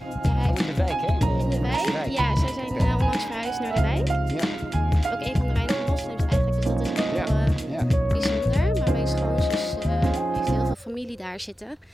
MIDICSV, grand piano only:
0, 0, Header, 1, 2, 480
1, 0, Start_track
1, 0, Key_signature, -5, "major"
1, 0, Tempo, 638298
1, 910, Time_signature, 4, 2, 24, 8
1, 8082, End_track
2, 0, Start_track
2, 0, Title_t, "Grand piano"
2, 0, Program_c, 0, 0
2, 0, Control_c, 0, 64, 127
2, 0, Note_on_c, 0, 53, 54
2, 0, Note_on_c, 0, 60, 42
2, 0, Note_on_c, 0, 63, 61
2, 0, Note_on_c, 0, 77, 93
2, 0, Note_on_c, 0, 80, 97
2, 680, Note_off_c, 0, 80, 0
2, 680, Note_on_c, 0, 80, 101
2, 704, Note_off_c, 0, 77, 0
2, 884, Note_off_c, 0, 53, 0
2, 886, Note_off_c, 0, 60, 0
2, 889, Note_off_c, 0, 63, 0
2, 918, Note_on_c, 0, 53, 59
2, 921, Control_c, 0, 64, 0
2, 921, Note_on_c, 0, 58, 50
2, 922, Note_off_c, 0, 80, 0
2, 922, Note_on_c, 0, 82, 99
2, 923, Note_on_c, 0, 61, 47
2, 927, Note_on_c, 0, 63, 54
2, 1055, Control_c, 0, 64, 127
2, 1255, Note_off_c, 0, 53, 0
2, 1257, Note_off_c, 0, 58, 0
2, 1258, Note_off_c, 0, 61, 0
2, 1260, Note_off_c, 0, 63, 0
2, 1278, Note_off_c, 0, 82, 0
2, 1307, Note_on_c, 0, 82, 99
2, 1642, Note_on_c, 0, 83, 121
2, 1644, Note_off_c, 0, 82, 0
2, 2119, Note_on_c, 0, 82, 87
2, 2130, Note_off_c, 0, 83, 0
2, 2268, Note_off_c, 0, 82, 0
2, 2270, Note_on_c, 0, 80, 98
2, 2594, Note_on_c, 0, 78, 96
2, 2605, Note_off_c, 0, 80, 0
2, 2788, Note_on_c, 0, 76, 83
2, 2798, Note_off_c, 0, 78, 0
2, 2829, Note_off_c, 0, 76, 0
2, 2837, Note_on_c, 0, 53, 56
2, 2838, Control_c, 0, 64, 0
2, 2840, Note_on_c, 0, 77, 106
2, 2842, Note_on_c, 0, 48, 53
2, 2845, Note_on_c, 0, 63, 62
2, 2893, Note_off_c, 0, 77, 0
2, 2991, Control_c, 0, 64, 127
2, 3082, Note_on_c, 0, 77, 105
2, 3560, Note_on_c, 0, 80, 82
2, 3570, Note_off_c, 0, 77, 0
2, 3613, Note_off_c, 0, 80, 0
2, 3797, Note_on_c, 0, 77, 108
2, 4276, Note_on_c, 0, 73, 96
2, 4288, Note_off_c, 0, 77, 0
2, 4723, Note_off_c, 0, 53, 0
2, 4726, Note_off_c, 0, 48, 0
2, 4727, Note_off_c, 0, 63, 0
2, 4745, Note_off_c, 0, 73, 0
2, 4756, Note_on_c, 0, 73, 93
2, 4760, Control_c, 0, 64, 0
2, 4911, Control_c, 0, 64, 127
2, 4999, Note_on_c, 0, 53, 62
2, 5002, Note_on_c, 0, 58, 56
2, 5004, Note_on_c, 0, 61, 55
2, 5008, Note_on_c, 0, 63, 58
2, 5239, Note_on_c, 0, 75, 79
2, 5247, Note_off_c, 0, 73, 0
2, 6404, Note_off_c, 0, 75, 0
2, 6644, Note_off_c, 0, 53, 0
2, 6646, Note_off_c, 0, 58, 0
2, 6647, Note_off_c, 0, 61, 0
2, 6649, Note_off_c, 0, 63, 0
2, 6670, Note_on_c, 0, 53, 94
2, 6675, Note_on_c, 0, 60, 77
2, 6678, Note_on_c, 0, 61, 76
2, 6680, Control_c, 0, 64, 0
2, 6682, Note_on_c, 0, 63, 76
2, 6688, Note_on_c, 0, 68, 89
2, 6805, Control_c, 0, 64, 127
2, 7362, Note_off_c, 0, 53, 0
2, 7364, Note_off_c, 0, 60, 0
2, 7366, Note_off_c, 0, 61, 0
2, 7368, Note_off_c, 0, 63, 0
2, 7371, Note_off_c, 0, 68, 0
2, 7539, Note_on_c, 0, 53, 76
2, 7543, Note_on_c, 0, 60, 66
2, 7546, Note_on_c, 0, 61, 66
2, 7550, Note_on_c, 0, 63, 67
2, 7555, Note_on_c, 0, 68, 86
2, 7819, Note_off_c, 0, 53, 0
2, 7821, Note_off_c, 0, 60, 0
2, 7823, Note_off_c, 0, 61, 0
2, 7824, Note_off_c, 0, 63, 0
2, 7827, Note_off_c, 0, 68, 0
2, 7864, Note_on_c, 0, 53, 65
2, 7869, Note_on_c, 0, 60, 60
2, 7873, Note_on_c, 0, 61, 59
2, 7879, Note_on_c, 0, 63, 62
2, 7884, Note_on_c, 0, 65, 71
2, 8082, Note_off_c, 0, 53, 0
2, 8082, Note_off_c, 0, 60, 0
2, 8082, Note_off_c, 0, 61, 0
2, 8082, Note_off_c, 0, 63, 0
2, 8082, Note_off_c, 0, 65, 0
2, 8082, End_track
0, 0, End_of_file